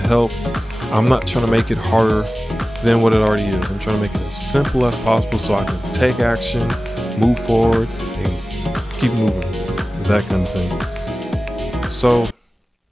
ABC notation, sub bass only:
X:1
M:4/4
L:1/16
Q:"Swing 16ths" 1/4=117
K:F#
V:1 name="Sub bass" clef=bass
z2 F,,,3 F,,, z3 F,, F,,, F,,, z2 F,, z | =E,,, z E,,,3 E,,, z4 E,,, B,,, z E,,, z E,,, | z2 =E,,,3 E,,, z3 =E,, E,,, E,,, z2 E,, z | F,,, z F,,,3 F,,, z4 F,,, C,, z F,,, z F,,, |
z2 F,,,3 F,,, z3 F,, F,,, F,,, z2 F,, z | =E,,, z E,,,3 E,,, z4 E,,, B,,, z E,,, z E,,, |]